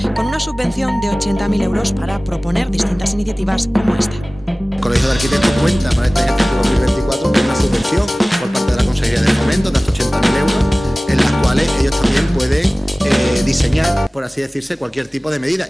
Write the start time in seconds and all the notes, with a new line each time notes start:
Already playing: G1 D4 G4 A#4
0.04 C4, snare
0.16 A#5, closed hi-hat
0.29 A#5
0.39 closed hi-hat
0.64 F3, closed hi-hat
0.76 G3
0.88 A#5, closed hi-hat
1.12 G3 D4 G4 A#4, closed hi-hat
1.36 closed hi-hat
1.48 G3, closed hi-hat
1.59 A#3, closed hi-hat
1.73 snare
1.83 G3, closed hi-hat
1.96 C4
2.08 closed hi-hat
2.32 closed hi-hat
2.55 F3, closed hi-hat
2.68 G3
2.80 snare, closed hi-hat
3.03 G3, closed hi-hat
3.28 closed hi-hat
3.40 G3
3.52 A#3, closed hi-hat
3.75 G3, snare, closed hi-hat
3.88 C4, snare, closed hi-hat
3.99 snare, closed hi-hat
4.24 closed hi-hat
4.47 F3, closed hi-hat
4.60 G3
4.72 closed hi-hat
4.95 G1 G3, kick, closed hi-hat, crash, tambourine, impact
5.08 tambourine
5.19 closed hi-hat, tambourine
5.32 D2 G3 D5, closed hi-hat, tambourine
5.43 A#3, snare, clap, closed hi-hat, tambourine
5.56 D4 G4 A#4, snare, tambourine
5.67 F1 G3, closed hi-hat, tambourine
5.80 C4, tambourine
5.91 G1, kick, closed hi-hat, tambourine
6.04 kick, tambourine
6.15 D4 G4 C5 F5, closed hi-hat, tambourine
6.28 D4 G4 A#4 F5, tambourine
6.39 F3 D4 G4 A#4, snare, clap, closed hi-hat, tambourine
6.52 G3, tambourine
6.63 snare, closed hi-hat, tambourine
6.76 kick, tambourine
6.87 F1 G3 D5, kick, closed hi-hat, tambourine
7.00 F1, tambourine
7.12 closed hi-hat, tambourine
7.24 D2 G3 C5, tambourine
7.36 A#3 C5, snare, clap, closed hi-hat, tambourine
7.49 D4 G4 A#4, tambourine
7.60 F1 G3, kick, closed hi-hat, tambourine
7.72 C4, snare, tambourine
7.84 D4 G4 A#4, closed hi-hat, tambourine
7.97 kick, tambourine
8.08 D4 G4 A#4, closed hi-hat, tambourine
8.20 snare, tambourine
8.32 F3, clap, closed hi-hat, tambourine
8.44 G3, tambourine
8.55 D4 G4 A#4, closed hi-hat, tambourine
8.68 kick, tambourine
8.79 G1 G3, kick, closed hi-hat, tambourine
8.93 tambourine
9.04 closed hi-hat, tambourine
9.16 D2 G3, closed hi-hat, tambourine
9.27 A#3, snare, clap, closed hi-hat, tambourine
9.40 D4 G4 A#4, snare, tambourine
9.52 F1 G3, closed hi-hat, tambourine
9.64 C4, tambourine
9.75 G1, kick, closed hi-hat, tambourine
9.88 kick, tambourine
10.00 D4 G4 C5, closed hi-hat, tambourine
10.12 D4 G4 A#4, tambourine
10.23 F3 D4 G4 A#4, snare, clap, closed hi-hat, tambourine
10.36 G3, tambourine
10.48 snare, closed hi-hat, tambourine
10.61 kick, tambourine
10.72 F1 G3, kick, closed hi-hat, tambourine
10.84 F1, tambourine
10.96 closed hi-hat, tambourine
11.08 D2 G3, tambourine
11.19 A#3, snare, clap, closed hi-hat, tambourine
11.32 D4 G4 A#4, tambourine
11.44 F1 G3, kick, closed hi-hat, tambourine
11.56 C4, snare, tambourine
11.68 G1 D4 G4 A#4, closed hi-hat, tambourine
11.80 kick, tambourine
11.92 D4 G4 A#4, closed hi-hat, tambourine
12.04 snare, tambourine
12.16 G3, clap, closed hi-hat, tambourine
12.28 F3, tambourine
12.40 C2, closed hi-hat, tambourine
12.52 kick, tambourine
12.64 G1 G3, kick, closed hi-hat, tambourine
12.76 tambourine
12.88 closed hi-hat, tambourine
13.00 D2 G3 D5, closed hi-hat, tambourine
13.12 A#3, snare, clap, closed hi-hat, tambourine
13.24 D4 G4 A#4, snare, tambourine
13.36 F1 G3, closed hi-hat, tambourine
13.48 C4, tambourine
13.60 G1, kick, closed hi-hat, tambourine
13.72 kick, tambourine
13.84 D4 G4 C5 F5, closed hi-hat, tambourine
13.96 D4 G4 A#4 F5, tambourine